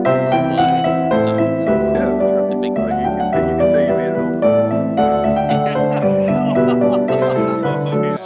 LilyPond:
<<
  \new Staff \with { instrumentName = "Grand piano" } { \time 3/4 \key g \major \tempo 4 = 110 <g' c'' e''>8 g''8 fis''8 e''8 <e' a' c''>8 e''8 | <g' b' e''>4 <g' b' d''>4 e''16 fis''16 g''16 fis''16 | <g' b' e''>8 d''8 <g' b' e''>8 b'8 <a' d''>8 e''8 | <a' d'' fis''>8 e''16 g''16 <a' d'' fis''>8 c''8 <g' b' d''>8 e''8 |
<g' b' e''>8 d''8 <a' c'' e''>16 c''16 a'8 b'8 a'8 | }
  \new Staff \with { instrumentName = "Grand piano" } { \time 3/4 \key g \major c8 <e c' e'>8 <e c' e'>8 <e c' e'>8 a,8 <e c' e'>8 | d,8 <g b d'>8 <g b d'>8 <g b d'>8 d,8 <fis a d'>8 | e,8 <e g b>8 <e g b>8 <e g b>8 a,8 <e a c'>8 | d,8 <d a d'>8 <d a d'>8 <d a d'>8 g,8 <d b d'>8 |
b,8 <g b d'>8 c8 <g a e'>8 d8 <fis a d'>8 | }
>>